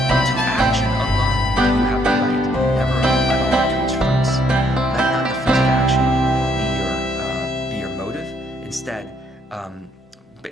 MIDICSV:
0, 0, Header, 1, 6, 480
1, 0, Start_track
1, 0, Key_signature, 0, "major"
1, 0, Tempo, 488202
1, 1058, Time_signature, 3, 2, 24, 8
1, 10285, End_track
2, 0, Start_track
2, 0, Title_t, "Fiddle"
2, 0, Program_c, 0, 110
2, 0, Note_on_c, 0, 79, 99
2, 92, Note_on_c, 0, 83, 114
2, 107, Note_off_c, 0, 79, 0
2, 350, Note_off_c, 0, 83, 0
2, 356, Note_on_c, 0, 81, 92
2, 573, Note_on_c, 0, 79, 82
2, 588, Note_off_c, 0, 81, 0
2, 840, Note_on_c, 0, 83, 106
2, 854, Note_off_c, 0, 79, 0
2, 2018, Note_off_c, 0, 83, 0
2, 2491, Note_on_c, 0, 72, 84
2, 2755, Note_on_c, 0, 76, 98
2, 2769, Note_off_c, 0, 72, 0
2, 2977, Note_on_c, 0, 79, 110
2, 2992, Note_off_c, 0, 76, 0
2, 3247, Note_on_c, 0, 76, 96
2, 3262, Note_off_c, 0, 79, 0
2, 3834, Note_off_c, 0, 76, 0
2, 5382, Note_on_c, 0, 76, 97
2, 8841, Note_off_c, 0, 76, 0
2, 10285, End_track
3, 0, Start_track
3, 0, Title_t, "Mandolin"
3, 0, Program_c, 1, 25
3, 88, Note_on_c, 1, 60, 92
3, 90, Note_on_c, 1, 64, 79
3, 94, Note_on_c, 1, 72, 99
3, 97, Note_on_c, 1, 79, 90
3, 189, Note_off_c, 1, 60, 0
3, 191, Note_off_c, 1, 64, 0
3, 192, Note_off_c, 1, 72, 0
3, 194, Note_off_c, 1, 79, 0
3, 569, Note_on_c, 1, 60, 98
3, 574, Note_on_c, 1, 64, 97
3, 577, Note_on_c, 1, 72, 101
3, 579, Note_on_c, 1, 79, 112
3, 670, Note_off_c, 1, 60, 0
3, 673, Note_off_c, 1, 64, 0
3, 674, Note_off_c, 1, 72, 0
3, 676, Note_off_c, 1, 79, 0
3, 1534, Note_on_c, 1, 59, 77
3, 1537, Note_on_c, 1, 67, 92
3, 1539, Note_on_c, 1, 74, 95
3, 1542, Note_on_c, 1, 79, 97
3, 1633, Note_off_c, 1, 59, 0
3, 1635, Note_off_c, 1, 67, 0
3, 1636, Note_off_c, 1, 74, 0
3, 1637, Note_off_c, 1, 79, 0
3, 2010, Note_on_c, 1, 59, 85
3, 2015, Note_on_c, 1, 67, 101
3, 2017, Note_on_c, 1, 74, 101
3, 2021, Note_on_c, 1, 79, 95
3, 2112, Note_off_c, 1, 59, 0
3, 2114, Note_off_c, 1, 67, 0
3, 2115, Note_off_c, 1, 74, 0
3, 2117, Note_off_c, 1, 79, 0
3, 2976, Note_on_c, 1, 60, 86
3, 2980, Note_on_c, 1, 64, 82
3, 2983, Note_on_c, 1, 72, 92
3, 2986, Note_on_c, 1, 79, 99
3, 3075, Note_off_c, 1, 60, 0
3, 3077, Note_off_c, 1, 64, 0
3, 3079, Note_off_c, 1, 72, 0
3, 3080, Note_off_c, 1, 79, 0
3, 3452, Note_on_c, 1, 60, 92
3, 3458, Note_on_c, 1, 64, 93
3, 3459, Note_on_c, 1, 72, 94
3, 3463, Note_on_c, 1, 79, 105
3, 3553, Note_off_c, 1, 60, 0
3, 3556, Note_off_c, 1, 64, 0
3, 3557, Note_off_c, 1, 72, 0
3, 3558, Note_off_c, 1, 79, 0
3, 4416, Note_on_c, 1, 60, 89
3, 4421, Note_on_c, 1, 64, 84
3, 4424, Note_on_c, 1, 72, 85
3, 4426, Note_on_c, 1, 79, 92
3, 4515, Note_off_c, 1, 60, 0
3, 4518, Note_off_c, 1, 64, 0
3, 4519, Note_off_c, 1, 72, 0
3, 4520, Note_off_c, 1, 79, 0
3, 4895, Note_on_c, 1, 60, 89
3, 4898, Note_on_c, 1, 64, 89
3, 4902, Note_on_c, 1, 72, 103
3, 4905, Note_on_c, 1, 79, 101
3, 4995, Note_off_c, 1, 60, 0
3, 4996, Note_off_c, 1, 64, 0
3, 4998, Note_off_c, 1, 72, 0
3, 5000, Note_off_c, 1, 79, 0
3, 5370, Note_on_c, 1, 60, 84
3, 5381, Note_on_c, 1, 64, 79
3, 5388, Note_on_c, 1, 72, 86
3, 5396, Note_on_c, 1, 79, 92
3, 8869, Note_off_c, 1, 60, 0
3, 8879, Note_off_c, 1, 64, 0
3, 8887, Note_off_c, 1, 72, 0
3, 8895, Note_off_c, 1, 79, 0
3, 10285, End_track
4, 0, Start_track
4, 0, Title_t, "Five-string banjo"
4, 0, Program_c, 2, 105
4, 103, Note_on_c, 2, 55, 66
4, 107, Note_on_c, 2, 60, 66
4, 108, Note_on_c, 2, 64, 69
4, 216, Note_off_c, 2, 55, 0
4, 217, Note_off_c, 2, 60, 0
4, 218, Note_off_c, 2, 64, 0
4, 585, Note_on_c, 2, 55, 70
4, 592, Note_on_c, 2, 60, 69
4, 594, Note_on_c, 2, 64, 71
4, 698, Note_off_c, 2, 55, 0
4, 699, Note_off_c, 2, 60, 0
4, 701, Note_off_c, 2, 64, 0
4, 1545, Note_on_c, 2, 55, 64
4, 1551, Note_on_c, 2, 62, 65
4, 1552, Note_on_c, 2, 59, 66
4, 1658, Note_off_c, 2, 55, 0
4, 1660, Note_off_c, 2, 59, 0
4, 1661, Note_off_c, 2, 62, 0
4, 2024, Note_on_c, 2, 55, 73
4, 2030, Note_on_c, 2, 59, 69
4, 2031, Note_on_c, 2, 62, 72
4, 2138, Note_off_c, 2, 55, 0
4, 2139, Note_off_c, 2, 59, 0
4, 2141, Note_off_c, 2, 62, 0
4, 2987, Note_on_c, 2, 55, 62
4, 2991, Note_on_c, 2, 60, 64
4, 2994, Note_on_c, 2, 64, 69
4, 3099, Note_off_c, 2, 55, 0
4, 3102, Note_off_c, 2, 60, 0
4, 3102, Note_off_c, 2, 64, 0
4, 3468, Note_on_c, 2, 55, 68
4, 3473, Note_on_c, 2, 64, 66
4, 3474, Note_on_c, 2, 60, 70
4, 3580, Note_off_c, 2, 55, 0
4, 3582, Note_off_c, 2, 60, 0
4, 3582, Note_off_c, 2, 64, 0
4, 3944, Note_on_c, 2, 55, 92
4, 4205, Note_on_c, 2, 64, 69
4, 4411, Note_off_c, 2, 55, 0
4, 4423, Note_on_c, 2, 55, 71
4, 4684, Note_on_c, 2, 60, 78
4, 4858, Note_off_c, 2, 64, 0
4, 4906, Note_on_c, 2, 64, 83
4, 5112, Note_off_c, 2, 55, 0
4, 5164, Note_on_c, 2, 67, 75
4, 5337, Note_off_c, 2, 60, 0
4, 5380, Note_off_c, 2, 67, 0
4, 5380, Note_on_c, 2, 55, 84
4, 5383, Note_off_c, 2, 64, 0
4, 5399, Note_on_c, 2, 60, 82
4, 5418, Note_on_c, 2, 64, 82
4, 5440, Note_on_c, 2, 67, 86
4, 8839, Note_off_c, 2, 55, 0
4, 8858, Note_off_c, 2, 60, 0
4, 8878, Note_off_c, 2, 64, 0
4, 8899, Note_off_c, 2, 67, 0
4, 10285, End_track
5, 0, Start_track
5, 0, Title_t, "Steel-string acoustic guitar"
5, 0, Program_c, 3, 25
5, 0, Note_on_c, 3, 48, 92
5, 96, Note_on_c, 3, 47, 88
5, 534, Note_off_c, 3, 48, 0
5, 555, Note_off_c, 3, 47, 0
5, 570, Note_on_c, 3, 45, 81
5, 1033, Note_off_c, 3, 45, 0
5, 1052, Note_on_c, 3, 43, 91
5, 1532, Note_on_c, 3, 50, 90
5, 1538, Note_on_c, 3, 55, 93
5, 1544, Note_on_c, 3, 59, 93
5, 1548, Note_on_c, 3, 67, 106
5, 1788, Note_off_c, 3, 50, 0
5, 1788, Note_off_c, 3, 67, 0
5, 1791, Note_off_c, 3, 55, 0
5, 1794, Note_off_c, 3, 59, 0
5, 1800, Note_on_c, 3, 67, 62
5, 1817, Note_on_c, 3, 59, 53
5, 1972, Note_off_c, 3, 43, 0
5, 2009, Note_off_c, 3, 67, 0
5, 2015, Note_off_c, 3, 59, 0
5, 2016, Note_on_c, 3, 50, 85
5, 2023, Note_on_c, 3, 55, 90
5, 2027, Note_on_c, 3, 59, 86
5, 2033, Note_on_c, 3, 67, 96
5, 2476, Note_off_c, 3, 50, 0
5, 2480, Note_off_c, 3, 55, 0
5, 2482, Note_off_c, 3, 59, 0
5, 2484, Note_off_c, 3, 67, 0
5, 2498, Note_on_c, 3, 48, 93
5, 2972, Note_on_c, 3, 52, 87
5, 2977, Note_on_c, 3, 55, 98
5, 2982, Note_on_c, 3, 60, 91
5, 2986, Note_on_c, 3, 64, 94
5, 3416, Note_off_c, 3, 48, 0
5, 3434, Note_off_c, 3, 52, 0
5, 3437, Note_off_c, 3, 55, 0
5, 3439, Note_off_c, 3, 60, 0
5, 3441, Note_off_c, 3, 64, 0
5, 3457, Note_on_c, 3, 52, 92
5, 3462, Note_on_c, 3, 55, 80
5, 3467, Note_on_c, 3, 60, 89
5, 3471, Note_on_c, 3, 64, 82
5, 3917, Note_off_c, 3, 52, 0
5, 3919, Note_off_c, 3, 55, 0
5, 3922, Note_off_c, 3, 60, 0
5, 3924, Note_off_c, 3, 64, 0
5, 3936, Note_on_c, 3, 48, 89
5, 4414, Note_on_c, 3, 52, 97
5, 4422, Note_on_c, 3, 55, 85
5, 4426, Note_on_c, 3, 60, 92
5, 4430, Note_on_c, 3, 64, 96
5, 4668, Note_off_c, 3, 64, 0
5, 4670, Note_off_c, 3, 52, 0
5, 4674, Note_off_c, 3, 55, 0
5, 4676, Note_off_c, 3, 60, 0
5, 4680, Note_on_c, 3, 64, 59
5, 4697, Note_on_c, 3, 60, 49
5, 4855, Note_off_c, 3, 48, 0
5, 4889, Note_off_c, 3, 64, 0
5, 4889, Note_on_c, 3, 52, 79
5, 4890, Note_off_c, 3, 60, 0
5, 4894, Note_on_c, 3, 55, 91
5, 4902, Note_on_c, 3, 60, 89
5, 4906, Note_on_c, 3, 64, 88
5, 5141, Note_off_c, 3, 64, 0
5, 5147, Note_off_c, 3, 52, 0
5, 5150, Note_off_c, 3, 55, 0
5, 5153, Note_off_c, 3, 60, 0
5, 5153, Note_on_c, 3, 64, 61
5, 5167, Note_on_c, 3, 60, 52
5, 5366, Note_off_c, 3, 64, 0
5, 5366, Note_on_c, 3, 48, 84
5, 5373, Note_off_c, 3, 60, 0
5, 5375, Note_on_c, 3, 52, 80
5, 5382, Note_on_c, 3, 55, 94
5, 5385, Note_on_c, 3, 60, 95
5, 5393, Note_on_c, 3, 64, 99
5, 8865, Note_off_c, 3, 48, 0
5, 8874, Note_off_c, 3, 52, 0
5, 8881, Note_off_c, 3, 55, 0
5, 8884, Note_off_c, 3, 60, 0
5, 8892, Note_off_c, 3, 64, 0
5, 10285, End_track
6, 0, Start_track
6, 0, Title_t, "Upright bass"
6, 0, Program_c, 4, 32
6, 92, Note_on_c, 4, 35, 83
6, 502, Note_off_c, 4, 35, 0
6, 575, Note_on_c, 4, 33, 97
6, 984, Note_off_c, 4, 33, 0
6, 1055, Note_on_c, 4, 31, 90
6, 2007, Note_off_c, 4, 31, 0
6, 2499, Note_on_c, 4, 36, 92
6, 3450, Note_off_c, 4, 36, 0
6, 3939, Note_on_c, 4, 36, 93
6, 4890, Note_off_c, 4, 36, 0
6, 5379, Note_on_c, 4, 36, 100
6, 8839, Note_off_c, 4, 36, 0
6, 10285, End_track
0, 0, End_of_file